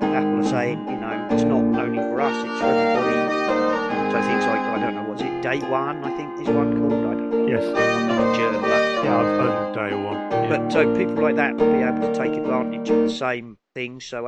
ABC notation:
X:1
M:3/4
L:1/16
Q:"Swing" 1/4=140
K:Eb
V:1 name="Violin section"
z12 | z8 B2 B2 | f3 e3 e2 c2 B2 | A8- A2 z2 |
z12 | z12 | e3 d c3 c e3 d | c6 z6 |
z12 | z12 | z12 |]
V:2 name="Trumpet"
z12 | z8 D2 D2 | B3 G3 G2 E2 D2 | C8- C2 z2 |
z12 | z12 | G3 F E3 E G3 F | E6 z6 |
z12 | z12 | z12 |]
V:3 name="Nylon-string guitar"
[A,,E,A,CEA]4 [A,CEA]4 [A,CEA]2 [A,CEA]2 | [B,,D,F,B,DG]4 [F,B,DG]2 [F,B,DG]2 [F,B,DG]4 | [E,G,B,EG]4 [G,B,EG]2 [B,EG]2 [G,B,EG]4 | [A,,E,A,CEA]4 [A,CEA]4 [A,CEA]4 |
[F,CFA]4 [F,CFA]4 [F,CFA]4 | [B,,D,F,B,DB]4 [F,B,DB]4 [F,B,DB]2 [F,B,DB]2 | [B,,E,G,B,EG]4 [G,B,EG]4 [G,B,EG]4 | [A,,E,A,CEA]4 [A,CEA]4 [A,CEA]2 [A,CEA]2 |
[B,,E,G,B,EG]4 [F,B,DB]4 [F,B,DB]4 | [E,G,B,EB]4 [G,B,EB]2 [B,EB]2 [G,B,EB]4 | [E,G,B,EB]2 z8 z2 |]
V:4 name="Upright bass" clef=bass
A,,8 z4 | B,,,8 z4 | E,,8 z4 | A,,,8 z4 |
F,,,8 z4 | B,,,8 z4 | B,,,8 z4 | A,,,8 z4 |
B,,,4 B,,,8 | E,,8 z4 | E,,2 z8 z2 |]